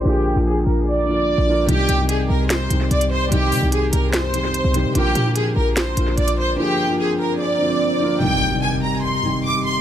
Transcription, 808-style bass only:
\new Staff \with { instrumentName = "808-style bass" } { \clef bass \time 4/4 \key c \minor \tempo 4 = 147 bes,,8. bes,,8. bes,,4.~ bes,,16 bes,,8. | c,8 c,4 c,4 c,8 c,4 | c,8 c16 c,8. c,4.~ c,16 c,8 c16 | bes,,8 bes,4 bes,,4 bes,,8 bes,,4 |
r1 | r1 | }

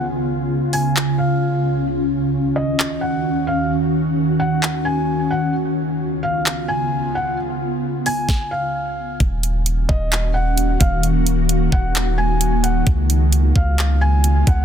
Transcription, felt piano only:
\new Staff \with { instrumentName = "Felt piano" } { \time 4/4 \key ees \minor \tempo 4 = 131 r4. aes''4 f''4. | r4. ees''4 ges''4 f''8 | r4. ges''4 aes''4 ges''8 | r4. f''4 aes''4 ges''8 |
r4. aes''4 f''4. | r4. ees''4 ges''4 f''8 | r4. ges''4 aes''4 ges''8 | r4. f''4 aes''4 ges''8 | }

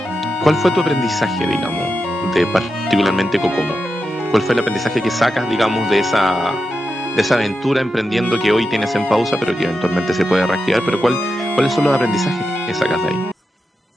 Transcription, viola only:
\new Staff \with { instrumentName = "Viola" } { \time 4/4 \key des \mixolydian \tempo 4 = 90 ees'8 f'8 ees'4 des'8 f'4. | \key fis \major dis'8 eis'4. fis'4 dis'4 | fis'16 eis'16 dis'16 eis'16 fis'8 gis'16 fis'16 eis'16 dis'16 eis'16 fis'16 gis'8 eis'8 | fis'4 gis'4 fis'2 |
eis'2. fis'4 | }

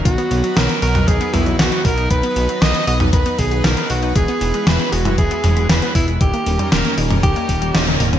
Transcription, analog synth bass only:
\new Staff \with { instrumentName = "Analog synth bass" } { \clef bass \time 4/4 \key b \major \tempo 4 = 117 b,,8 b,,8 b,,8 b,,8 b,,8 b,,8 b,,8 b,,8 | b,,8 b,,8 b,,8 b,,8 b,,8 b,,8 b,,8 b,,8 | e,,8 e,,8 e,,8 e,,8 e,,8 e,,8 e,,8 e,,8 | dis,,8 dis,,8 dis,,8 dis,,8 dis,,8 dis,,8 dis,,8 dis,,8 | }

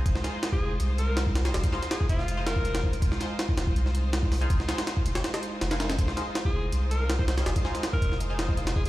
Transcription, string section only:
\new Staff \with { instrumentName = "String section" } { \time 4/4 \key f \minor \tempo 4 = 162 <aes ees' f' c''>4. <aes ees' f' c''>2~ <aes ees' f' c''>8 | <aes ees' f' c''>4. <aes ees' f' c''>2~ <aes ees' f' c''>8 | <aes ees' f' c''>4. <aes ees' f' c''>2~ <aes ees' f' c''>8 | <aes ees' f' c''>4. <aes ees' f' c''>2 <aes ees' f' c''>8 |
<aes ees' f' c''>4. <aes ees' f' c''>2~ <aes ees' f' c''>8 | <aes ees' f' c''>4. <aes ees' f' c''>2~ <aes ees' f' c''>8 | }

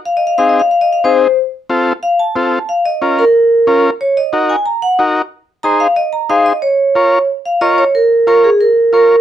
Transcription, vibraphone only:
\new Staff \with { instrumentName = "Vibraphone" } { \time 4/4 \key bes \minor \tempo 4 = 183 \tuplet 3/2 { f''8 ees''8 f''8 f''8 ees''8 f''8 f''8 ees''8 f''8 } c''4 | r2 f''8 a''4. | f''8 ees''4 bes'2 r8 | des''8 ees''4 aes''8 bes''8 ges''8 r4 |
r4 bes''8 f''8 ees''8 bes''8 f''8 ees''8 | des''2 r8 f''8 ees''8 des''8 | bes'4 bes'8 aes'8 bes'4 bes'4 | }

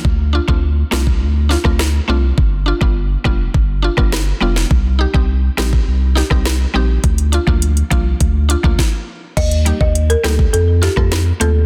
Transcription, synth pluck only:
\new Staff \with { instrumentName = "Synth pluck" } { \time 4/4 \key d \phrygian \tempo 4 = 103 r8 <d' f'>16 <a c' d' f'>16 r8 <a c' d' f'>16 r8. <d' f'>16 <a c' d' f'>16 r8 <a c' d' f'>16 r16 | r8 <d' f'>16 <g b d' f'>16 r8 <g b d' f'>16 r8. <d' f'>16 <g b d' f'>16 r8 <g b d' f'>16 r16 | r8 <ees' g'>16 <g c' ees' g'>16 r8 <g c' ees' g'>16 r8. <ees' g'>16 <g c' ees' g'>16 r8 <g c' ees' g'>16 r16 | r8 <d' f'>16 <f bes d' f'>16 r8 <f bes d' f'>16 r8. <d' f'>16 <f bes d' f'>16 r4 |
r8 <g bes ees' g'>16 r8. <g bes ees' g'>16 r8. <f' a'>16 <a c' f' a'>16 r8 <a c' f' a'>16 r16 | }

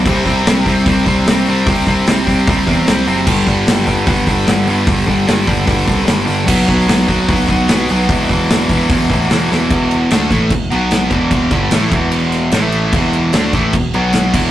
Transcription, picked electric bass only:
\new Staff \with { instrumentName = "Picked electric bass" } { \clef bass \time 4/4 \key e \minor \tempo 4 = 149 c,8 c,8 c,8 c,8 c,8 c,8 c,8 c,8 | c,8 c,8 c,8 c,8 c,8 e,8 c,8 fis,,8 | g,,8 g,,8 g,,8 g,,8 g,,8 g,,8 g,,8 g,,8 | g,,8 g,,8 g,,8 g,,8 g,,8 c,8 g,,8 g,,8 |
b,,8 b,,8 b,,8 b,,8 b,,8 b,,8 b,,8 b,,8 | e,,8 e,,8 e,,8 e,,8 e,,8 a,,8 e,,8 e,,8 | e,,4 d,8 a,,8 e,,8 b,,4 e,,8~ | e,,8 g,,8 a,,8 e,,4. a,,4 |
e,,4 d,8 a,,8 e,,8 b,,4 e,,8 | }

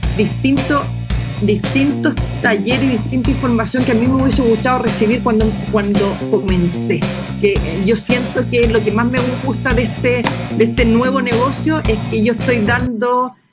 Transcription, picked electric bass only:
\new Staff \with { instrumentName = "Picked electric bass" } { \clef bass \time 4/4 \key bes \lydian \tempo 4 = 112 bes,,8 bes,,8 bes,,8 bes,,8 bes,,8 bes,,8 bes,,8 bes,8 | bes,,8 g,8 bes,,8 bes,,8 bes,,4 bes,,8 bes,,8 | c,8 c,8 c,8 c,8 c,8 c,8 c,8 c8 | c,8 bes,8 c,8 c,8 c,4 c,8 bes,,8 |
bes,,8 bes,,8 bes,,8 bes,,8 bes,,8 bes,,8 bes,,8 bes,8 | bes,,8 g,8 bes,,8 bes,,8 bes,,4 bes,,8 bes,,8 | }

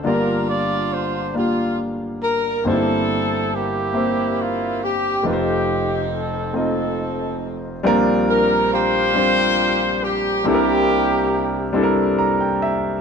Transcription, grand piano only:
<<
  \new Staff \with { instrumentName = "Grand piano" } { \time 6/8 \key bes \major \tempo 4. = 46 << { r2. | r2. | r2. | r2. |
r2 bes''16 g''16 e''8 | } \\ { <bes d' f' g' d''>4. <bes d' f' g' f''>4. | <bes c' ees' e' g' c''>4. <bes c' g' c'' e''>4. | <a c' ees' f' ces'' c''>4. <a c' ees' f' ees''>4. | <g c' d' f' bes'>4. <g c' d' f' c''>4. |
<g c' d' e' a' bes'>4. <g c' d' e' a' bes'>4. | } >> }
  \new Staff \with { instrumentName = "Grand piano" } { \clef bass \time 6/8 \key bes \major <g,, g,>2. | <g,, g,>2. | <f,, f,>2. | <bes,, bes,>2. |
<c, c>2. | }
>>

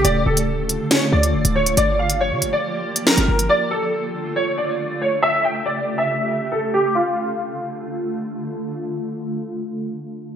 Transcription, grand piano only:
\new Staff \with { instrumentName = "Grand piano" } { \time 4/4 \key d \minor \tempo 4 = 139 d''8 a'4. cis''8 d''4 cis''8 | d''8 f''8 cis''8. d''4~ d''16 bes'4 | d''8 a'4. cis''8 d''4 cis''8 | e''8 g''8 d''8. e''4~ e''16 a'8 g'8 |
f'2. r4 | r1 | }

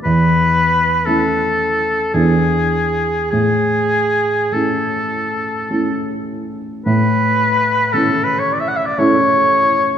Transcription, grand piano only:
\new Staff \with { instrumentName = "Grand piano" } { \time 3/4 \key a \major \tempo 4 = 56 e,4 <a cis' e'>4 <e, b d' e'>4 | a,4 <a cis' e'>4 <a cis' e'>4 | a,4 <a cis' e'>4 <a cis' e'>4 | }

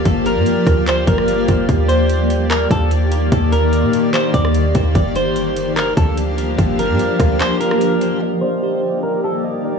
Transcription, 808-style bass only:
\new Staff \with { instrumentName = "808-style bass" } { \clef bass \time 4/4 \key ees \lydian \tempo 4 = 147 g,,8. g,16 r8 d,4 g,,4 g,,8 | ees,2~ ees,8 ees,4. | ees,4~ ees,16 bes,4~ bes,16 ees,4 ees,8 | g,,2~ g,,8 d,4. |
g,,8. g,16 r8 d,8 r2 | r1 | }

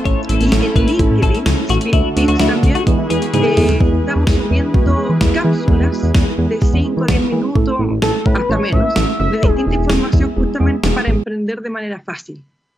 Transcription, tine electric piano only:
\new Staff \with { instrumentName = "Tine electric piano" } { \time 4/4 \key e \mixolydian \tempo 4 = 128 <a cis' e' a'>8 <a cis' e' a'>8 <a cis' e' a'>8 <a cis' e' a'>8 <a cis' e' a'>8 <a cis' e' a'>8 <a cis' e' a'>8 <a cis' e' a'>8 | <a d' fis' a'>8 <a d' fis' a'>8 <a d' fis' a'>8 <a d' fis' a'>8 <gis b e' gis'>8 <gis b e' gis'>8 <gis b e' gis'>8 <gis b e' gis'>8 | <gis b e' gis'>8 <gis b e' gis'>8 <gis b e' gis'>8 <gis b e' gis'>8 <gis b e' fis'>8 <gis b e' gis'>8 <gis b e' gis'>8 <gis b e' gis'>8 | <gis b e' gis'>8 <gis b e' fis'>8 <gis b e' gis'>8 <gis b e' gis'>8 <gis b e' gis'>8 <gis b e' gis'>8 <gis b e' gis'>8 <gis b e' gis'>8 |
<a cis' e' a'>8 <a cis' e' a'>8 <a cis' e' a'>8 <a cis' e' a'>8 <a cis' e' a'>8 <a cis' e' b'>8 <a cis' e' a'>8 <a cis' e' a'>8 | <gis b e' gis'>8 <gis b e' gis'>8 <gis b e' gis'>8 <gis b e' gis'>8 <gis b e' gis'>8 <gis b e' gis'>8 <gis b e' gis'>8 <gis b e' gis'>8 | }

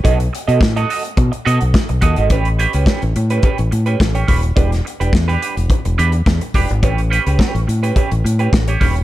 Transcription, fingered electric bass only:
\new Staff \with { instrumentName = "Fingered electric bass" } { \clef bass \time 4/4 \key a \mixolydian \tempo 4 = 106 b,,8 r16 b,16 a,8 r8 b,16 r16 b,16 b,,16 r16 b,,16 dis,16 gis,,16 | a,,8. cis,16 r16 a,,16 a,8 r16 a,,16 a,8 a,,8 dis,,8 | e,,8 r16 e,,16 e,8 r16 e,,16 r16 e,,16 e,8 e,16 r16 e,,16 gis,,16 | a,,8. cis,16 r16 a,,16 a,8 r16 a,,16 a,8 a,,8 dis,,8 | }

